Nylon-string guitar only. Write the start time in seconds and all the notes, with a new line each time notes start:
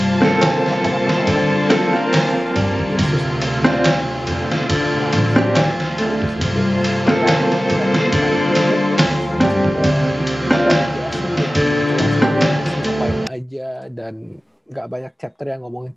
Already playing: C3
1.27 D3
2.13 F3
2.56 G3
2.98 C3
4.70 D3
5.56 F3
5.98 A3
6.41 C3
8.12 D3
8.98 F3
9.41 G3
9.84 C3
11.55 D3
12.41 F3
12.84 A3